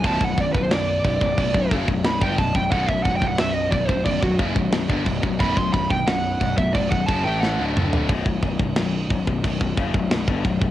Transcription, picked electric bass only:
\new Staff \with { instrumentName = "Picked electric bass" } { \clef bass \time 4/4 \key b \minor \tempo 4 = 89 b,,,16 b,,,16 b,,,16 b,,,16 b,,,8 b,,,16 b,,,16 b,,,16 b,,,16 fis,,16 b,,,16 b,,,16 g,,16 b,,,16 b,,,16 | b,,,16 b,,,16 b,,,16 b,,,16 b,,,8 b,,,16 b,,,16 b,,,16 b,,,16 fis,,16 b,,,16 b,,,16 g,,16 b,,,16 b,,,16 | b,,,16 b,,,16 b,,,16 b,,,16 b,,,8 b,,,16 b,,,16 b,,,16 b,,,16 fis,,16 a,,8 d,,8. | b,,,16 b,,,16 b,,,16 b,,,16 b,,,8 b,,,16 b,,,16 b,,,16 b,,,16 fis,,16 b,,,16 b,,,16 g,,16 b,,,16 b,,,16 | }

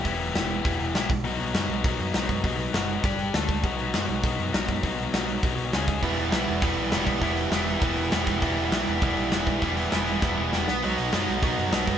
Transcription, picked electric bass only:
\new Staff \with { instrumentName = "Picked electric bass" } { \clef bass \time 4/4 \key e \minor \tempo 4 = 201 e,,4 e,,4 e,,8 e,,8 ais,,8 b,,8 | b,,8 b,,8 fis,8 b,,8 b,,8 fis,8 b,,8 fis,8 | b,,4 fis,,4 g,,8 g,,8 d,8 d,8 | b,,8 b,,8 fis,8 b,,8 b,,8 fis,8 b,,8 fis,8 |
b,,4 b,,4 b,,8 b,,8 cis,8 cis,8 | e,,8 e,,8 b,,8 e,,8 e,,8 b,,8 e,,8 b,,8 | e,,4 e,,4 e,,8 e,,8 e,,8 e,,8 | e,,8 e,,8 b,,8 e,,8 e,,8 b,,8 e,,8 b,,8 |
e,,4 e,,4 e,,8 e,,8 e,,8 b,,8 | b,,8 b,,8 fis,8 b,,8 b,,8 fis,8 b,,8 fis,8 | }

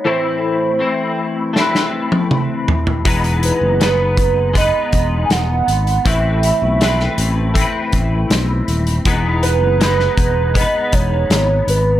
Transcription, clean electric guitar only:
\new Staff \with { instrumentName = "Clean electric guitar" } { \time 4/4 \key e \major \tempo 4 = 80 <a, e a c' e'>4 <a c' e'>4 <a c' e' b'>2 | <e gis b dis' b'>4 <gis b dis' b'>4 <gis b dis' b'>2 | <a, e a c' e' b'>4 <a c' e' b'>4 <a c' e' b'>2 | <e gis b dis' b'>4 <gis b dis' b'>4 <gis b dis' b'>2 | }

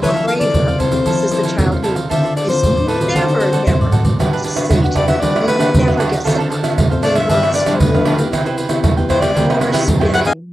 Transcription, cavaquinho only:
\new Staff \with { instrumentName = "Cavaquinho" } { \time 4/4 \key d \dorian \tempo 4 = 116 <e' a' c'' f''>16 <e' a' c'' f''>16 <a' c'' f''>8. <a' c'' f''>16 <e' a' c'' f''>16 <a' c'' f''>16 <e' a' c'' f''>8 <e' a' c'' f''>16 <e' a' c'' f''>16 r16 <a' c'' f''>16 <e' a' c'' f''>16 <a' c'' f''>16 | <f' a' c'' d''>16 <f' a' c'' d''>16 <f' a' c'' d''>8. <a' c'' d''>16 <f' a' c'' d''>16 <a' c'' d''>16 <fis' a' c'' d''>8 <fis' a' c'' d''>16 <fis' a' c'' d''>16 r16 <a' c'' d''>16 <fis' a' c'' d''>16 <a' c'' d''>16 | \key g \major <d' g' b' fis''>16 <d' g' b' fis''>16 <d' g' b' fis''>8. <g' b' fis''>16 <d' g' b' fis''>16 <g' b' fis''>16 <d' g' b' fis''>8 <d' g' b' fis''>16 <d' g' b' fis''>16 r16 <g' b' fis''>16 <d' g' b' fis''>16 <g' b' fis''>16 | <d' a' c'' f''>16 <d' a' c'' f''>16 <d' a' c'' f''>8. <a' c'' f''>16 <d' a' c'' f''>16 <a' c'' f''>16 <d' g' b' f''>8 <d' g' b' f''>16 <d' g' b' f''>16 r16 <g' b' f''>16 <d' g' b' f''>16 <g' b' f''>16 |
<e' b' c'' g''>16 <e' b' c'' g''>16 <e' b' c'' g''>8. <b' c'' g''>16 <e' b' c'' g''>16 <b' c'' g''>16 <e' b' c'' g''>8 <e' b' c'' g''>16 <e' b' c'' g''>16 r16 <b' c'' g''>16 <e' b' c'' g''>16 <b' c'' g''>16 | }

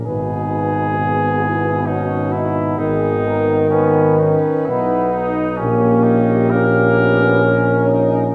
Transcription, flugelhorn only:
\new Staff \with { instrumentName = "Flugelhorn" } { \time 3/4 \key gis \phrygian \tempo 4 = 66 gis'2 dis'8 e'8 | \key gis \minor dis'4 cis'8 dis'8 e'8 dis'8 | cis'8 dis'8 ais'4. r8 | }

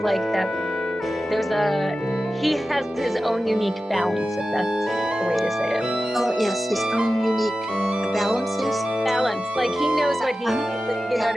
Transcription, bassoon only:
\new Staff \with { instrumentName = "Bassoon" } { \clef bass \time 4/4 \key a \minor \tempo 4 = 64 a,8 f,8 e,8 d,8 c,8 e,8 f,8 g,8 | gis,4 a,4 b,4 a,4 | g,4 a,4 f,8 r8 a,4 | }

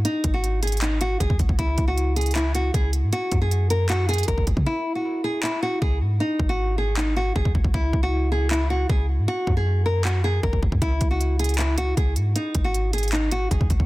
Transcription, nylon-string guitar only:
\new Staff \with { instrumentName = "Nylon-string guitar" } { \time 4/4 \key cis \dorian \tempo 4 = 156 dis'8. fis'8. gis'8 dis'8 fis'8 gis'8 r8 | e'8. fis'8. gis'8 e'8 fis'8 gis'8 r8 | fis'8. gis'8. ais'8 fis'8 gis'8 ais'8 r8 | e'8. fis'8. gis'8 e'8 fis'8 gis'8 r8 |
dis'8. fis'8. gis'8 dis'8 fis'8 gis'8 r8 | e'8. fis'8. gis'8 e'8 fis'8 gis'8 r8 | fis'8. gis'8. ais'8 fis'8 gis'8 ais'8 r8 | e'8. fis'8. gis'8 e'8 fis'8 gis'8 r8 |
dis'8. fis'8. gis'8 dis'8 fis'8 gis'8 r8 | }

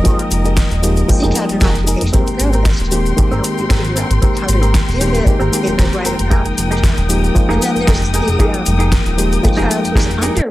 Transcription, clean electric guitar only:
\new Staff \with { instrumentName = "Clean electric guitar" } { \time 4/4 \key f \minor \tempo 4 = 115 <ees' g' aes' bes'>16 r8 <ees' g' aes' bes'>16 r4 r16 <ees' g' aes' bes'>16 r8 <ees' g' aes' bes'>16 r16 <ees' g' aes' bes'>16 r16 | <c' g' bes'>16 r8 <c' g' bes'>16 r4 r16 <c' g' bes'>16 r8 <c' g' bes'>16 r16 <c' g' bes'>16 r16 | <c' g' bes'>16 r8 <c' g' bes'>16 r4 r16 <c' g' bes'>16 r8 <c' g' bes'>16 r16 <c' g' bes'>16 r16 | <ees' g' aes' bes'>16 r8 <ees' g' aes' bes'>16 r4 r16 <ees' g' aes' bes'>16 r8 <ees' g' aes' bes'>16 r16 <ees' g' aes' bes'>16 r16 |
<ees' g' aes' bes'>16 r8 <ees' g' aes' bes'>16 r4 r16 <ees' g' aes' bes'>16 r8 <ees' g' aes' bes'>16 r16 <ees' g' aes' bes'>16 r16 | }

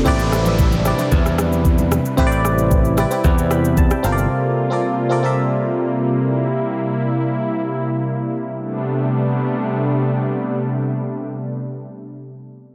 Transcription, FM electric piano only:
\new Staff \with { instrumentName = "FM electric piano" } { \time 4/4 \key a \minor \tempo 4 = 113 << { r1 | r2 r8 <g'' b''>8 a''16 <e'' g''>16 f''8 | r1 | r1 |
r1 | r1 | } \\ { <c' e' g' b' d''>8 r16 <c' e' g' b' e''>8 r16 <c' e' g' b' d''>16 <c' e' g' b' d''>4. r8. | <c' e' g' b' c'' d''>4~ <c' e' g' b' c'' d''>16 r16 <c' e' g' b' d''>16 <c' e' g' b' d''>8 r4 r16 <c' f' a' bes' c'' d''>8~ | <c' f' a' bes' c'' d''>8 r16 <c' f' a' bes' d''>8 r16 <c' f' a' bes' d''>16 <c' f' a' bes' e''>4. r8. | r1 |
r1 | r1 | } >> }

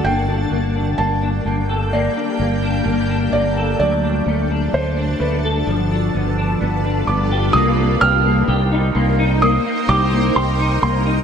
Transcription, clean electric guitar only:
\new Staff \with { instrumentName = "Clean electric guitar" } { \time 4/4 \key g \minor \tempo 4 = 64 bes16 d'16 bes16 d'16 bes16 d'16 bes16 a'16 bes16 d'16 bes16 d'16 bes16 d'16 bes16 a'16 | fis16 d'16 a16 d'16 a16 d'16 a16 a'16 f16 d'16 b16 d'16 b16 d'16 b16 g'16 | \key c \dorian bes16 bes16 g'16 bes16 g'16 ees'16 bes16 ees'16 bes16 bes16 g'16 bes16 g'16 ees'16 bes16 ees'16 | }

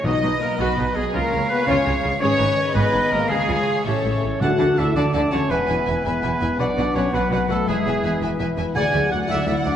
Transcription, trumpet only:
\new Staff \with { instrumentName = "Trumpet" } { \time 6/8 \key cis \mixolydian \tempo 4. = 111 dis''4 ais'8 b'4 gis'8 | ais'4 b'8 cis''4 r8 | cis''4. b'4 ais'8 | gis'4. cis''4. |
\key d \lydian fis''4 e''8 d''8 d''8 cis''8 | b'4. b'4. | d''4 cis''8 b'8 b'8 a'8 | gis'4. r4. |
gis''4 fis''8 e''8 e''8 d''8 | }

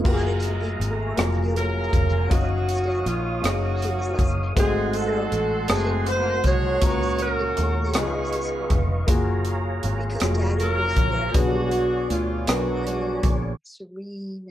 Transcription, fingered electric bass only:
\new Staff \with { instrumentName = "Fingered electric bass" } { \clef bass \time 6/8 \key fis \major \tempo 4. = 53 fis,,4 gis,,8 eis,,4 eis,,8 | fis,,4 ais,,8 fis,,4 fis,,8 | gis,,4 a,,8 fis,,4 bis,,8 | cis,4 dis,8 cis,4 eis,,8 |
fis,,4 gis,,8 eis,,4 ais,,8 | b,,4 d,8 b,,4 ais,,8 | }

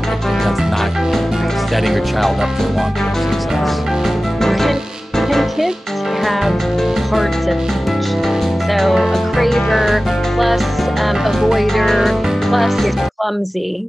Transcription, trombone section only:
\new Staff \with { instrumentName = "Trombone section" } { \clef bass \time 4/4 \key g \mixolydian \tempo 4 = 165 <e a>8 <e g>4 r8 <e g>8 <c e>4 <c e>8 | <c g>8 <d f>2 r4. | <d g>8 <c e>4 <b, d>4 <d f>4 <c e>8 | <a, c e>8 <a, c e>8 r4 <a, c e>8 <a, c e>8 r4 |
<d g>4. <d f>8 <d f>4 r8 <c e>8~ | <c e>4 <a, c>4 <c e>4. r8 | <f a>4. <e g>8 <e g>4 r8 <d f>8~ | <d f>4 <g, d>4 <d f>4. r8 |
<f a>4. r8 <d g>4 r8 <d f>8 | }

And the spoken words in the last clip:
that's not right. setting your child up for long-term success. Right. right. Can can kids have parts of each? So a craver plus um, avoider plus yes. clumsy